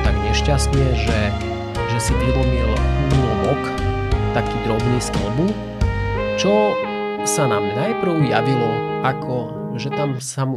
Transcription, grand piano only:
X:1
M:6/8
L:1/8
Q:3/8=59
K:Ab
V:1 name="Grand piano" clef=bass
[A,,A,F] A, F A, F2 | C, G, E G, C2 | A, E A, E A,2 | A, E A, E A,2 |
E, E A, E A,2 |]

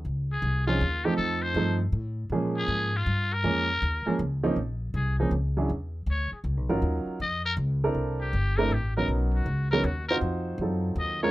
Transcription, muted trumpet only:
X:1
M:3/4
L:1/8
Q:"Swing" 1/4=159
K:Bbdor
V:1 name="Muted trumpet"
z A2 F2 G | =A c2 z3 | z A2 F2 B- | B4 z2 |
[K:Bbm] z2 A E z2 | z2 ^c ^G z2 | z2 e B z2 | z =G2 B G B |
z ^F2 ^A F A | z4 e d |]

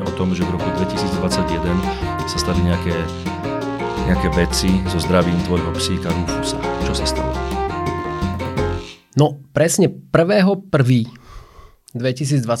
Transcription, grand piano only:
X:1
M:4/4
L:1/8
Q:1/4=169
K:Fm
V:1 name="Grand piano"
[C,Cc]2 [E,EF] [D,Dd]2 [F,FA] [F,FA] [C,Cc]- | [C,Cc] [F,FG]2 [E,EF]2 [E,EF]2 [C,Cc] | [C,Cc]2 [E,EF] [D,Dd]2 [F,FA] [F,FA] [C,Cc]- | [C,Cc] [F,FG]2 [E,EF]2 [E,EF]2 [C,Cc] |
[C,Cc]2 [E,EF] [D,Dd]2 [F,FA] [F,FA] [C,Cc]- | [C,Cc] [F,FG]2 [E,EF]2 [E,EF]2 [C,Cc] | [F,CEFAc] z6 z |]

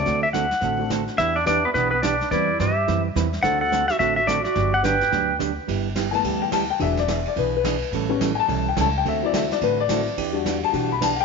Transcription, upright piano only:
X:1
M:4/4
L:1/8
Q:"Swing" 1/4=214
K:G
V:1 name="Upright piano"
z4 z [A,CDFA]3 | z2 [B,DEGB] z4 z | [B,CEGB] z6 z | [CDFAc]3 z4 z |
z2 [B,DFGB] z4 z | z3 [_a=a]2 g a g | e d e d B B3- | B z2 [_a=a]2 g a g |
e d e d B d3- | d z2 a2 b a [fg] |]
V:2 name="Upright piano"
z8 | z8 | z8 | z8 |
z8 | z3 [E,A,B,]3 z2 | [F,^G,D] z6 z | z [G,B,^C] z6 |
z [F,CE]3 z2 [F,CE] z | z [G,DF]3 [G,DF] z3 |]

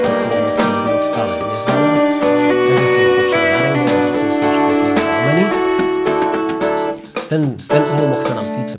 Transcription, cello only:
X:1
M:4/4
L:1/16
Q:"Swing 16ths" 1/4=110
K:Dmix
V:1 name="Cello"
_B,6 z6 D4 | D2 F6 E3 D3 D2- | D4 E4 F6 z2 | z12 A,4 |]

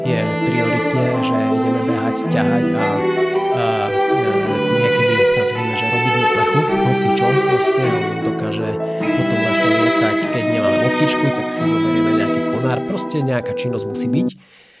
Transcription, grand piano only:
X:1
M:6/8
L:1/16
Q:3/8=53
K:Em
V:1 name="Grand piano"
E,, A, E c A e c' e A c E A, | E,, G, E B G e b e G B E G, | D,, F, F B F f b f F B F F, | C,, G, E c G e A,,, A, E c A e |
B,,, G, E B G e B,,, B, F B F f | E,, B, G B G g b g B G B, B,, |]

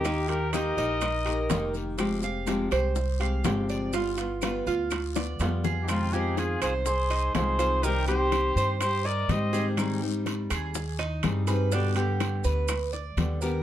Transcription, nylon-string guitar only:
X:1
M:4/4
L:1/8
Q:1/4=123
K:Fdor
V:1 name="Nylon-string guitar"
[E,B,EG] [B,EG] [E,B,EG] [B,EG] z [B,EG] [E,B,EG]2 | [C,F,A,CG] [A,CG] [C,F,A,CG] [A,CG] z [A,CG] [C,F,A,CG]2 | [G,=B,F] [B,F] [G,B,F] [B,F] z [B,F] [G,B,F]2 | [C,E,A,CF] [E,A,CF]3 z2 [E,A,CF] [E,A,CF] |
[C,E,G,CG] [E,G,CG]3 z2 [E,G,CG] [E,G,CG] | [E,G,CEA] [G,CE]3 z2 [G,CEA] [G,CEA] | [=B,,D,G,=B,G] [D,G,B,G]3 z2 [D,G,B,G] [D,G,B,G] |]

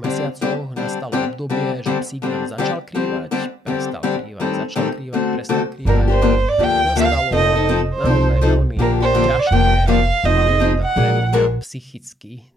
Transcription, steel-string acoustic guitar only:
X:1
M:4/4
L:1/16
Q:"Swing" 1/4=165
K:Dphr
V:1 name="Steel-string acoustic guitar"
[D,G,CDG]2 z2 [D,G,CDG] z3 [D,G,CDG]2 z2 [D,G,CDG] z3 | [D,G,CDG]2 z2 [D,G,CDG] z3 [D,G,CDG]2 z2 [D,G,CDG] z3 | [D,G,CDG]2 z2 [D,G,CDG] z3 [D,G,CDG]2 z2 [D,G,CDG] z3 | [A,,E,G,CGA]2 z2 [A,,E,G,CGA] z3 [D,A,C^FA]2 z2 [D,A,CFA] z3 |
[D,F,B,DG]2 [B,DG]2 [D,F,B,DG] z3 [D,F,B,DG]2 z2 [D,F,B,DG] z3 | [F,CEA]2 [CEA]2 [F,CEA] z3 [F,CEA]2 z2 [F,CEA] z3 | [D,F,B,DG]2 [B,DG]2 [D,F,B,DG] z3 [D,F,B,DG]2 z2 [D,F,B,DG] z3 | [F,CE_A]2 [CEA]2 [F,CEA] z3 [^F,_A,DAB]2 z2 [F,A,DAB] z3 |]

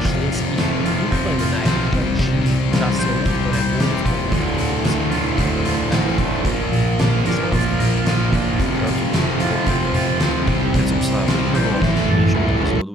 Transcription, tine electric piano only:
X:1
M:4/4
L:1/8
Q:1/4=112
K:Cmix
V:1 name="Tine electric piano" clef=bass
F,,,2 F,,,2 F,,, F,,, =B,,, C,, | C,, C,, C,, B,,, C,, C,, E,,,2 | D,,2 D,,2 D,, D,, A,,,2 | B,,, B,,, B,,, G,,, B,,, B,,, B,,,2 |
F,,,2 F,,,2 F,,, F,,, D,, C,, | C,, C,, C,, B,,, A,,, A,,, ^C,,2 |]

